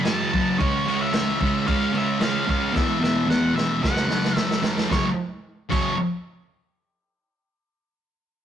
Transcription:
0.05 F#2 C#3 F#3 A5, snare, crash
0.33 F#2 C#3 F#3, kick, crash
0.58 C#3 G#3 C#4 C#5, kick, crash
0.86 C#3 G#3 C#4, crash
1.01 E5
1.13 C#3 G#3 C#4, snare, crash
1.40 C#3 G#3 C#4, kick, crash
1.66 C#3 G#3 C#4 F5, kick, crash
1.93 C#3 G#3 C#4, crash
1.97 E5
2.20 C#3 G#3 C#4, snare, crash
2.24 F5
2.46 C#3 G#3 C#4, kick, crash
2.51 F5
2.71 E2 B2 E3
2.76 E5, kick, snare
2.99 E2 B2 E3
3.04 E5, snare
3.26 E2 B2 E3 F#5
3.31 snare
3.54 E2 B2 E3 E5
3.58 snare
3.81 F#2 C#3 F#3 F#5, kick, snare
3.97 snare
4.08 F#2 C#3 F#3, snare
4.25 snare
4.36 F#2 C#3 F#3 E5, snare
4.51 snare
4.62 F#2 C#3 F#3, snare
4.78 snare
4.89 F#2 C#3 F#3 C#5, kick, snare
5.69 F#2 C#3 F#3 C#5, kick, crash

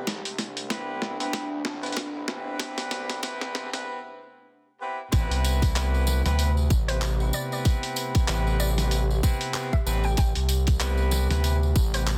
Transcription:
Already playing: C3 A3
0.07 A1 D4, kick, snare, closed hi-hat
0.25 C2, closed hi-hat
0.39 snare, closed hi-hat
0.57 closed hi-hat
0.70 B3 C4 E4 G4 B4, kick, snare, closed hi-hat
1.02 snare
1.20 D2 B3 C4 E4 G4 B4, closed hi-hat
1.33 kick, snare, closed hi-hat
1.65 A1, snare
1.83 B3 C4 E4 G4 B4, closed hi-hat
1.86 closed hi-hat
1.92 closed hi-hat
1.97 kick, snare, closed hi-hat
2.15 B3 C4 E4 G4 B4
2.28 A1, snare
2.60 C2, kick, snare, closed hi-hat
2.78 snare, closed hi-hat
2.91 snare, closed hi-hat
3.10 snare, closed hi-hat
3.23 C2 B3 C4 E4 G4 B4, kick, snare, closed hi-hat
3.41 snare
3.55 C2, snare, closed hi-hat
3.72 B3 C4 E4 G4 B4, snare, closed hi-hat
4.81 B3 C4 E4 G4 B4
5.12 A1 C3 A3 B3 C4 E4 G4 B4, kick, closed hi-hat, tambourine
5.30 C2, closed hi-hat, tambourine
5.44 closed hi-hat, tambourine
5.62 kick, closed hi-hat, tambourine
5.76 B3 C4 E4 G4 B4, clap, closed hi-hat, tambourine
5.94 tambourine
6.07 snare, tambourine
6.26 D2 B3 C4 E4 G4 B4, snare, closed hi-hat, tambourine
6.39 closed hi-hat, tambourine
6.57 tambourine
6.70 A1, kick, tambourine
6.88 B3 C4 E4 G4 B4 C5, closed hi-hat, tambourine
7.02 clap, closed hi-hat, tambourine
7.20 B3 C4 E4 G4 B4, tambourine
7.33 D5, tambourine
7.52 D5, tambourine
7.65 kick, closed hi-hat, tambourine
7.83 closed hi-hat, tambourine
7.96 closed hi-hat, tambourine
8.15 kick, closed hi-hat, tambourine
8.28 A1 B3 C4 E4 G4 B4, clap, closed hi-hat, tambourine
8.47 tambourine
8.60 D5, tambourine
8.78 B3 C4 E4 G4 B4, snare, closed hi-hat, tambourine
8.91 closed hi-hat, tambourine
9.11 tambourine
9.23 B3 C4 E4 G4 B4, kick, tambourine
9.41 closed hi-hat, tambourine
9.54 B3 C4 E4 G4 B4, clap, closed hi-hat, tambourine
9.73 E5, kick, tambourine
9.86 A1 B3 C4 E4 G4 B4, tambourine
10.04 G5, tambourine
10.17 A1 G5, kick, closed hi-hat, tambourine
10.35 C2, closed hi-hat, tambourine
10.49 closed hi-hat, tambourine
10.67 kick, closed hi-hat, tambourine
10.80 B3 C4 E4 G4 B4, clap, closed hi-hat, tambourine
10.97 tambourine
11.11 snare, tambourine
11.31 D2 B3 C4 E4 G4 B4, snare, closed hi-hat, tambourine
11.44 closed hi-hat, tambourine
11.63 tambourine
11.75 A1, kick, tambourine
11.94 B3 C4 E4 G4 B4 C5, closed hi-hat, tambourine
12.07 clap, closed hi-hat, tambourine

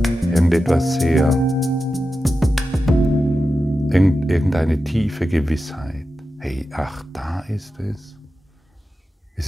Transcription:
Already playing: A#2 A#3 A4 C5 D5 F5
0.05 finger snap, shaker
0.22 F2, shaker
0.36 high conga, shaker
0.54 shaker
0.66 C3 C4 A#4 F5, shaker
0.86 shaker
1.00 shaker
1.14 C3 C4 A#4, high conga, shaker
1.18 G5
1.31 shaker
1.49 shaker
1.62 shaker
1.80 shaker
1.93 high conga, shaker
2.13 shaker
2.25 kick, low conga, shaker
2.42 kick, low conga, shaker
2.58 finger snap, shaker
2.74 kick, shaker
2.86 D2 D3 C4 F4, kick, high conga
2.91 E5
3.05 low conga

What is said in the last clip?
Irgendetwas sehr, irgendeine tiefe Gewissheit. Hey, ach, da ist es. Es